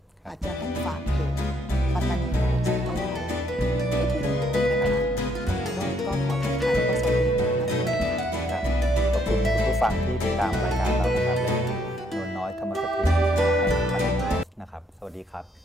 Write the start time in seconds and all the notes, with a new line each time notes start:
0.41 E2 E3 G3 B3 D4 E4 G4 B4
0.62 B3 D4 G4
0.75 E3 G3 B3 D4 E4 G4 B4
1.06 C#2 C#3 G#3 B3 F4 G#4
1.38 C#3 G#3 B3 F4 G#4
1.69 C2 C3 G3 B3 E4 G4
1.89 B3 E4 G4
2.02 C3 G3 B3 E4 G4
2.31 B1 B2 F#3 A3 D#4 F#4 B4
2.65 B2 F#3 A3 D#4 F#4 A4 B4
2.86 F#4
2.95 E2 E3 G3 B3 D4 E4 G4 B4
3.15 A4
3.28 E3 G3 B3 D4 E4 G4 B4
3.48 B4
3.58 B1 E3 G3 B3 D4 E4 G4 B4
3.79 D5
3.91 E3 G3 B3 D4 E4 G4 B4
4.09 B4
4.21 C#2 C#3 G#3 B3 F4 G#4
4.42 A#4
4.53 C#3 G#3 B3 F4 G#4 B4
4.84 G#1 C#3 G#3 B3 F4 G#4
5.18 C#3 G#3 B3 F4 G#4
5.35 F4
5.46 F#2 C#3 E3 F#3 A#3 C#4 E4 F#4 A#4
5.66 G#4
5.80 C#3 E3 F#3 A#3 C#4 E4 F#4 A#4
5.99 A#4
6.10 C#2 C#3 E3 F#3 A#3 C#4 E4 F#4 A#4
6.30 C#5
6.43 C#3 E3 F#3 A#3 C#4 E4 F#4 A#4
6.62 B4
6.73 B1 B2 F#3 A3 D#4 F#4 B4
6.93 A4
7.03 B2 F#3 F#4 B4
7.07 A3 D#4 B4
7.37 F#2 B2 F#3 A3 D#4 F#4 B4
7.68 B2 F#3 A3 D#4 F#4 B4 D#5
7.87 E5
8.00 E2 E3 G3 B3 D4 E4 G4 B4
8.18 F#5
8.32 E3 G3 B3 D4 E4 G4 B4
8.49 E5
8.63 B1 E3 G3 B3 D4 E4 G4 B4
8.82 D5
8.96 E3 G3 B3 D4 E4 G4 B4
9.13 C5
9.26 A1 E3 G3 C4 E4 A4
9.45 E5
9.59 E3 G3 C4 E4 A4
9.88 E1 E3 G3 C4 E4 A4
10.21 E3 G3 C4 E4 G4 A4
10.41 E4
10.52 B1 B2 F#3 A3 D#4 F#4 B4
10.71 A4
10.85 B2 F#3 A3 D#4 F#4 B4
11.04 B4
11.15 F#2 B2 F#3 A3 D#4 F#4 B4
11.36 A4
11.47 B2 F#3 A3 D#4 F#4 B4
11.67 G4
11.98 F#4
12.12 E4
12.73 G4 E5
13.03 E2 E3 G3 B3 D4 E4 G4 B4 D5
13.24 B3 D4 G4
13.36 E3 G3 B3 D4 E4 G4 B4
13.67 B1 E3 G3 B3 D4 E4 G4 A4 B4
13.87 D4 B4
13.99 E3 G3 B3 D4 E4 G4 B4
14.18 C4 A4
14.30 E2 E3 G3 C4 E4 A4